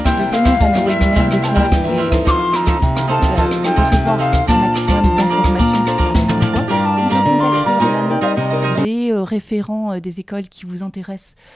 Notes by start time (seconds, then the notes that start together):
0.04 C3 G3 A#3 E4 A#4 C5 E5 G5, kick, cross-stick, closed hi-hat
0.19 A#4 C5 E5
0.31 E4 A#4 C5 E5 F5, cross-stick, closed hi-hat
0.44 G3 A#3 E4 A#4 C5 E5, kick, cross-stick
0.60 G2 G3, kick, closed hi-hat
0.73 G3 A#3 E4 A#4 C5 E5, cross-stick, closed hi-hat
0.86 E4 A#4 C5 E5, closed hi-hat
1.00 G3, kick, cross-stick
1.14 C3 G3 A#3 E4 A#4 C5 E5, kick, closed hi-hat
1.31 E5, cross-stick
1.41 E4 A#4 C5 E5 A5, cross-stick, closed hi-hat
1.49 G5
1.55 G3 A#3 E4 A#4 C5 E5, kick
1.72 G2 E3, kick, cross-stick, closed hi-hat
1.84 G3 A#3 A#4 C5 E5
1.88 E4
1.97 E4 A#4 C5 E5, closed hi-hat
2.10 C4 D#4 A4 A#4 C5 E5, kick, cross-stick, closed hi-hat
2.25 F3 D#4 A4 C5 F5 D6, kick, cross-stick, closed hi-hat
2.31 C6
2.39 A4 C5 F5
2.52 D#4 A4 C5 F5, cross-stick, closed hi-hat
2.56 A#5
2.66 C4 D#4 A4 C5 F5, kick, cross-stick
2.82 C3, kick, closed hi-hat
2.95 A4 C5 F5, cross-stick
3.08 C4 D#4 A4 C5 F5 A5, closed hi-hat
3.21 C3, kick, cross-stick, closed hi-hat
3.36 F3 D#4 A4 C5 F5 A5, kick, closed hi-hat
3.51 cross-stick
3.62 C4 D#4 A4 C5 F5 G5, cross-stick, closed hi-hat
3.76 C3 D#4 A4 C5 F5, kick, closed hi-hat
3.92 C3, kick, cross-stick, closed hi-hat
4.05 C4 D#4 A4 C5 F5, closed hi-hat
4.19 D#4 A4 C5 F5, closed hi-hat
4.32 A4 C5 F5, kick, cross-stick
4.47 A#2 A#3 D4 A4 A#4 C5 D5 F5 A5, kick, cross-stick, closed hi-hat
4.62 D5 F5 A5
4.73 A#4 D5 F5 A5, cross-stick, closed hi-hat
4.85 D4 A4 A#4 D5 F5 A5, kick, cross-stick
4.90 C5
5.03 F3, kick, closed hi-hat
5.16 D5 F5 A5, cross-stick, closed hi-hat
5.22 A#5
5.29 D4 A4 A#4 C5 D5 F5 A5, closed hi-hat
5.43 F3, kick, cross-stick
5.58 A#2 A#3 A#4 D5 F5 A5 A#5, kick, closed hi-hat
5.73 cross-stick
5.85 D4 A4 A#4 C5 D5 F5 A5, cross-stick, closed hi-hat
5.98 F3 A#4 D5 F5 A5, kick
6.14 A2 F3, kick, snare
6.28 D4 A4 C5 D5 F5 A5, high tom
6.40 A#4 D5 F5 A5, mid tom
6.53 D5 F5 A5, floor tom
6.68 G2 G3 F4 G4 A#4 D5 F5 A#5
6.85 A5
6.97 G4 A#4 D5 F5
7.09 G2 F4 G4 A#4 D5 F5 A#5
7.26 D3
7.39 A#4 D5 F5 C6
7.52 F4 G4 A#4 D5 F5
7.64 G3 A#4 D5 F5 A#5
7.80 C3 C4 D#4 A#4 C5 D5 D#5
8.09 D#4 A#4 D5 G5
8.21 G3 D#4 A#4 C5 D#5 F5
8.27 D#5
8.36 C3 G3 D#4 A#4 C5 D#5
8.50 D#4 A#4 C5 D5 D#5
8.62 D#4 A#4 C5 D#5
8.75 C#3 C4 G4 A4 A#4 C5 D#5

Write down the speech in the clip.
de venir à nos webinaires d'école et de, recevoir un maximum d'informations pour faire votre choix, ou de contacter en amont les euh, référents euh, des écoles qui vous intéressent